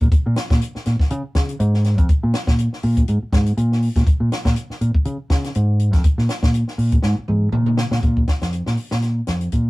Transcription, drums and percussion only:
0.01 kick, closed hi-hat
0.12 kick, closed hi-hat
0.36 snare, closed hi-hat
0.50 kick, snare, closed hi-hat
0.62 closed hi-hat
0.75 snare
0.86 snare, closed hi-hat
1.00 kick, snare
1.10 closed hi-hat
1.35 kick, snare, closed hi-hat
1.49 closed hi-hat
1.60 closed hi-hat
1.74 snare
1.84 snare, closed hi-hat
1.98 kick, closed hi-hat
2.09 kick, closed hi-hat
2.34 snare, closed hi-hat
2.47 kick, snare
2.59 closed hi-hat
2.73 snare
2.83 open hi-hat
2.97 kick, closed hi-hat
3.08 closed hi-hat
3.33 kick, snare, closed hi-hat
3.46 closed hi-hat
3.57 closed hi-hat
3.72 snare
3.82 open hi-hat
3.96 kick, snare, closed hi-hat
4.07 kick, closed hi-hat
4.32 snare, closed hi-hat
4.45 kick, snare, closed hi-hat
4.56 closed hi-hat
4.70 snare
4.81 closed hi-hat
4.94 kick
5.05 closed hi-hat
5.30 kick, snare, closed hi-hat
5.44 snare, closed hi-hat
5.55 closed hi-hat
5.80 closed hi-hat
5.93 kick, snare, closed hi-hat
6.04 kick, closed hi-hat
6.18 snare
6.29 snare, closed hi-hat
6.43 kick, snare
6.54 closed hi-hat
6.68 snare
6.79 open hi-hat
6.92 kick, closed hi-hat
7.02 snare
7.28 mid tom
7.52 mid tom
7.66 mid tom
7.77 snare
7.92 snare
8.03 kick, closed hi-hat
8.17 kick
8.28 kick, snare, closed hi-hat
8.41 snare, closed hi-hat
8.53 closed hi-hat
8.66 snare
8.77 open hi-hat
8.91 snare
9.02 snare, closed hi-hat
9.27 snare, closed hi-hat
9.41 closed hi-hat
9.52 kick, closed hi-hat

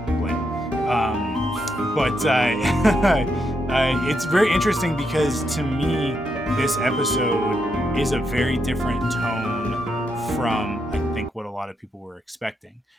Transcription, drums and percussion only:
0.08 djembe bass
0.29 djembe slap, djembe tone
0.72 djembe slap, djembe bass
0.83 djembe slap, djembe tone
1.04 djembe slap
1.15 djembe slap
1.26 djembe tone
1.37 djembe bass
1.47 djembe slap
1.58 djembe slap
1.78 djembe slap, djembe tone
1.89 djembe slap
2.00 djembe slap, djembe bass
2.10 djembe slap
2.31 djembe tone
2.43 djembe slap
2.64 djembe bass
2.84 djembe slap, djembe tone
3.28 djembe slap, djembe bass
3.38 djembe slap, djembe tone
3.70 djembe slap
3.81 djembe tone
3.92 djembe bass
4.14 djembe slap
4.34 djembe tone
4.55 djembe slap, djembe bass
4.88 djembe slap, djembe tone
4.98 djembe slap
5.19 djembe bass
5.40 djembe slap
5.83 djembe slap, djembe bass
5.95 djembe slap, djembe tone
6.26 djembe slap
6.36 djembe tone
6.47 djembe bass
6.68 djembe slap
6.89 djembe tone
7.10 djembe slap, djembe bass
7.43 djembe slap, djembe tone
7.53 djembe slap
7.74 djembe bass
7.95 djembe slap, djembe tone
8.38 djembe slap, djembe bass
8.48 djembe slap, djembe tone
8.81 djembe slap
8.92 djembe tone
9.01 djembe bass
9.23 djembe slap
9.44 djembe tone
9.65 djembe slap, djembe bass
9.97 djembe slap, djembe tone
10.08 djembe slap
10.29 djembe bass
10.40 djembe slap
10.50 djembe slap, djembe tone
10.93 djembe slap, djembe bass
11.03 djembe tone

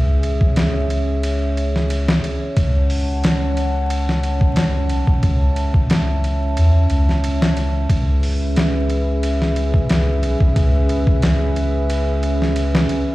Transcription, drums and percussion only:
0.23 ride
0.41 kick
0.56 snare, ride
0.90 ride
1.23 ride
1.57 ride
1.76 snare
1.90 ride
2.08 snare
2.24 ride
2.57 kick, ride
2.90 open hi-hat
3.24 snare, ride
3.57 ride
3.90 ride
4.09 snare
4.23 ride
4.41 kick
4.56 snare, ride
4.89 ride
5.07 kick
5.23 kick, ride
5.56 ride
5.74 kick
5.90 snare, ride
6.24 ride
6.57 ride
6.90 ride
7.09 snare
7.24 ride
7.42 snare
7.57 ride
7.89 kick, ride
8.23 open hi-hat
8.56 snare, ride
8.90 ride
9.23 ride
9.42 snare
9.56 ride
9.74 kick
9.89 snare, ride
10.23 ride
10.40 kick
10.56 kick, ride
10.89 ride
11.07 kick
11.22 snare, ride
11.56 ride
11.90 ride
12.23 ride
12.42 snare
12.56 ride
12.75 snare
12.89 ride

